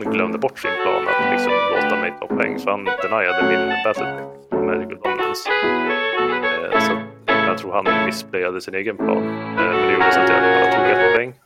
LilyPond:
<<
  \new Staff \with { instrumentName = "Bandoneon" } { \time 4/4 \key a \major \tempo 4 = 108 << { r4 cis''16 a'8 b'8. d''8 b'8 r8 | r4 fis''16 e''8 fis''8. a''8 fis''8 r8 | r4 b'16 a'8 b'8. cis''8 a'16 b'16 cis''8 | <e' a' cis''>8 r8 <e' a' cis''>8 r8 <e' a' cis''>8 r4. |
r4 b'16 a'8 bes'8. cis''8 ais'16 b'16 cis''8 | } \\ { r1 | r1 | r1 | r1 |
r4. r16 <cis' fis'>2 r16 | } >> }
  \new Staff \with { instrumentName = "Violin" } { \time 4/4 \key a \major r4 a'16 fis'8 g'8. b'8 g'8 r8 | r4 b'16 cis''8 cis''8. fis''8 cis''8 r8 | r4 fis'16 fis'8 gis'8. a'8 fis'16 gis'16 a'8 | a'8 r8 a'8 r8 a'8 r4. |
r4 e'16 fis'8 fis'8. ais'8 fis'16 gis'16 ais'8 | }
  \new Staff \with { instrumentName = "String section" } { \time 4/4 \key a \major r1 | r1 | r1 | r1 |
<a cis' e'>2 <ais cis' fis'>2 | }
  \new Staff \with { instrumentName = "Grand piano" } { \clef bass \time 4/4 \key a \major <a,, a, e a cis' a'>8 r4. <g,, g, d g b g'>8 r8 <d, d>8 r8 | <gis,, gis, e gis b gis'>8 r4. <fis, fis a cis' a'>8 r8 <cis, cis>8 r8 | <fis, fis a d' a'>8 r4. <e, e fis b e' gis'>8 r8 <b,, b,>8 r8 | <cis e a>8 r8 <cis e a>8 r8 <cis e a>8 r4. |
<a,, a, e a cis' a'>2 <ais,, ais, cis fis ais fis'>2 | }
  \new Staff \with { instrumentName = "Double bass" } { \clef bass \time 4/4 \key a \major a,,8 r4. g,,8 r8 d,8 r8 | gis,,8 r4. fis,,8 r8 cis,8 r8 | fis,,8 r4. e,8 r8 b,,8 r8 | a,,8 r8 a,,8 r8 a,,8 r4. |
a,,2 ais,,2 | }
>>